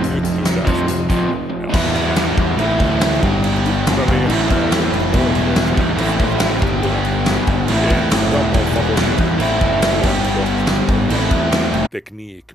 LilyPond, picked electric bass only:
\new Staff \with { instrumentName = "Picked electric bass" } { \clef bass \time 4/4 \key a \minor \tempo 4 = 141 f,4. f,4 f8 r4 | e,4. e,8 a,,8 d,4 g,,8~ | g,,4. g,,8 a,,8 e,4 f,,8 | e,,4. e,8 a,,8 a,,4 g,,8~ |
g,,4. g,,8 a,,8 e,8 g,,8 e,,8 | e,,4. e,8 a,,8 fis,,4 g,,8~ | g,,4. gis,,8 a,,8 e,4 f,,8 | }